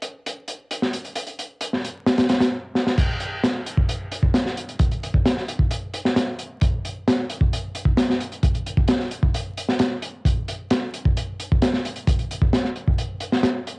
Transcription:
0.02 closed hi-hat
0.26 closed hi-hat
0.48 closed hi-hat
0.71 closed hi-hat
0.82 snare
0.93 closed hi-hat
1.05 closed hi-hat
1.15 closed hi-hat
1.27 closed hi-hat
1.39 closed hi-hat
1.61 closed hi-hat
1.73 snare
1.84 closed hi-hat
2.07 snare, closed hi-hat
2.18 snare, closed hi-hat
2.29 snare, closed hi-hat
2.41 snare, closed hi-hat
2.75 snare
2.87 snare
2.98 kick, closed hi-hat, crash
3.20 closed hi-hat
3.44 snare, closed hi-hat
3.66 closed hi-hat
3.77 kick
3.89 closed hi-hat
4.12 closed hi-hat
4.23 kick
4.34 snare, closed hi-hat
4.46 snare
4.57 closed hi-hat
4.69 closed hi-hat
4.79 kick, closed hi-hat
4.91 closed hi-hat
5.03 closed hi-hat
5.14 kick
5.26 snare, closed hi-hat
5.37 snare
5.48 closed hi-hat
5.59 kick
5.71 closed hi-hat
5.94 closed hi-hat
6.05 snare
6.16 snare, closed hi-hat
6.39 closed hi-hat
6.61 kick, closed hi-hat
6.85 closed hi-hat
7.08 snare, closed hi-hat
7.30 closed hi-hat
7.41 kick
7.53 closed hi-hat
7.75 closed hi-hat
7.85 kick
7.97 snare, closed hi-hat
8.10 snare
8.20 closed hi-hat
8.32 closed hi-hat
8.43 kick, closed hi-hat
8.55 closed hi-hat
8.66 closed hi-hat
8.77 kick
8.88 snare, closed hi-hat
9.00 snare
9.11 closed hi-hat
9.23 kick
9.34 closed hi-hat
9.57 closed hi-hat
9.69 snare
9.79 snare, closed hi-hat
10.02 closed hi-hat
10.25 kick, closed hi-hat
10.48 closed hi-hat
10.70 snare, closed hi-hat
10.94 closed hi-hat
11.05 kick
11.17 closed hi-hat
11.40 closed hi-hat
11.52 kick
11.62 snare, closed hi-hat
11.73 snare
11.85 closed hi-hat
11.96 closed hi-hat
12.07 kick, closed hi-hat
12.19 closed hi-hat
12.31 closed hi-hat
12.41 kick
12.53 snare, closed hi-hat
12.65 snare
12.76 closed hi-hat
12.87 kick
12.98 closed hi-hat
13.20 closed hi-hat
13.32 snare
13.43 snare, closed hi-hat
13.67 closed hi-hat

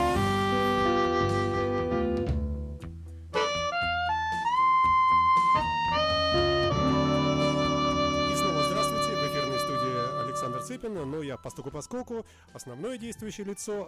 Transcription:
Already playing: C4 D4 F4
0.15 G1 G2 G4, kick
0.52 B3
0.85 F4
1.21 G1 G2, kick
1.57 B3
1.91 D2 F4
2.26 D2 D3, kick
3.35 A4 B4 D5
3.72 F5
4.09 A5
4.45 C6
5.54 D#2 D#3 D#5 A#5, kick
5.93 C#4 D#5
6.31 C#2 F4
6.70 D2 D3 D5
6.75 F#3
6.81 C4
6.86 D4
6.90 F#4

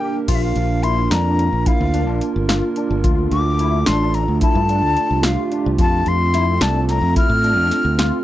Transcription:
Already playing: A#3 D4 G4 A#4 G5
0.00 G4
0.28 A#1 A#3 D4 F4 A#4 F5, kick, closed hi-hat, crash
0.35 E5
0.41 A#3 D4 F4 A#4 F5
0.56 A#1, closed hi-hat
0.83 A#3 D4 E4 F4 A#4 C6, closed hi-hat
1.10 F2 D4 A#5, snare, closed hi-hat
1.39 closed hi-hat
1.52 A#1 A#3 D4 F4 A#4
1.66 E4 F5, kick, closed hi-hat
1.81 D2
1.94 D4, closed hi-hat
2.07 A#1
2.20 A#3 D4 F4 A#4, closed hi-hat
2.36 G1
2.49 F4, snare, closed hi-hat
2.76 D4, closed hi-hat
2.90 G1
3.04 D2 A3 D4 F4 A4, kick, closed hi-hat
3.18 A3 D4 F4 A4
3.31 D2 D6, closed hi-hat
3.59 A3 D4 E4 F4 A4, closed hi-hat
3.86 A1 D4 C6, snare, closed hi-hat
4.14 A#5, closed hi-hat
4.27 D2 A3 D4 F4 A4
4.41 E4 A5, kick, closed hi-hat
4.55 G2
4.69 D4, closed hi-hat
4.83 D2
4.97 A3 D4 F4 G4, closed hi-hat
5.11 C2
5.23 F4 F5, snare, closed hi-hat
5.51 D4, closed hi-hat
5.66 C2
5.78 F2 A3 C4 F4 A4 A5, kick, closed hi-hat
5.92 A3 C4 F4 A4
6.06 F2 C6, closed hi-hat
6.33 A3 C4 E4 F4 A4, snare, closed hi-hat
6.61 C2 D4 A5, snare, closed hi-hat
6.89 A#5, snare, closed hi-hat
7.02 F2 A3 C4 F4 A4
7.16 E4 F6, kick, closed hi-hat
7.30 A2
7.44 D4, closed hi-hat
7.57 F2
7.71 A3 C4 F4 A4, snare, closed hi-hat
7.85 D2
7.99 F4, snare, closed hi-hat

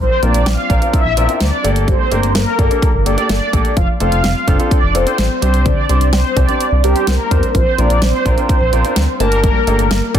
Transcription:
0.00 F3 C5
0.23 A#1 A#3 C4 D4 F4 A#4 D5, closed hi-hat
0.34 A#1 D5, closed hi-hat
0.46 A#1 C4 F5, snare, closed hi-hat
0.70 A#1 C4 D4 F4 A#4, kick, closed hi-hat
0.82 C4 D4 F4 A#4, closed hi-hat
0.93 E5, kick, closed hi-hat
1.05 A#1
1.17 A#1 C4 D4 F4 A#4, closed hi-hat
1.29 C4 D4 F4 A#4, closed hi-hat
1.41 D2 C4 D5, snare, closed hi-hat
1.64 G1 A3 A#3 D4 G4 A4, closed hi-hat
1.76 closed hi-hat
1.81 D5
1.88 G3 C5, kick, closed hi-hat
2.11 G1 A3 A#3 D4 G4 A#4, closed hi-hat
2.23 G1, closed hi-hat
2.35 G1 A#3 A#4, snare, closed hi-hat
2.59 G1 A#3 D4 G4 A4, kick, closed hi-hat
2.70 A#3 D4 G4 A4, closed hi-hat
2.82 kick, closed hi-hat
2.94 G1
3.06 G1 A#3 D4 G4 A4 D5, closed hi-hat
3.18 A#3 D4 G4 A4, closed hi-hat
3.29 G1 A#3 D5, snare, closed hi-hat
3.53 A#1 A3 A#3 D4 G4 A4, kick, closed hi-hat
3.65 closed hi-hat
3.77 F1 F3 F5, kick, closed hi-hat
4.00 F1 A3 C4 D4 F4 A4 F5, closed hi-hat
4.12 F1, closed hi-hat
4.24 F1 C4, snare, closed hi-hat
4.48 F1 C4 D4 F4 A4, kick, closed hi-hat
4.59 C4 D4 F4 A4, closed hi-hat
4.71 D5, kick, closed hi-hat
4.83 F1
4.95 F1 C4 D4 F4 A4 C5, closed hi-hat
5.07 C4 D4 F4 A4, closed hi-hat
5.18 A1 C4, snare, closed hi-hat
5.42 C2 G3 C4 D4 G4 C5, closed hi-hat
5.54 closed hi-hat
5.66 D3 D5, kick, closed hi-hat
5.89 C2 G3 C4 D4 G4 C5, closed hi-hat
6.01 C2, closed hi-hat
6.13 C2 C4 C5, snare, closed hi-hat
6.36 C2 C4 D4 G4 C5 D5, kick, closed hi-hat
6.48 C4 D4 G4 C5, closed hi-hat
6.61 closed hi-hat
6.72 C2
6.84 C2 C4 D4 G4 A#4, closed hi-hat
6.96 C4 D4 G4 C5, closed hi-hat
7.07 C2 C4 A#4, snare, closed hi-hat
7.31 E2 G3 C4 D4 G4 C5, kick, closed hi-hat
7.43 closed hi-hat
7.55 A#1 F3 C5, kick, closed hi-hat
7.78 A#1 A#3 C4 D4 F4 A#4 D5, closed hi-hat
7.90 A#1 D5, closed hi-hat
8.02 A#1 C4 C5, snare, closed hi-hat
8.26 A#1 C4 D4 F4 A#4, kick, closed hi-hat
8.37 C4 D4 F4 A#4, closed hi-hat
8.49 C5, kick, closed hi-hat
8.61 A#1
8.73 A#1 C4 D4 F4 A#4, closed hi-hat
8.85 C4 D4 F4 A#4, closed hi-hat
8.96 D2 C4, snare, closed hi-hat
9.20 G1 A3 A#3 D4 G4 A#4 A5, closed hi-hat
9.32 closed hi-hat
9.44 G3, kick, closed hi-hat
9.67 G1 A3 A#3 D4 G4 A4, closed hi-hat
9.79 G1, closed hi-hat
9.91 G1 A#3, snare, closed hi-hat
10.14 G1 A#3 D4 G4 A4, kick, closed hi-hat

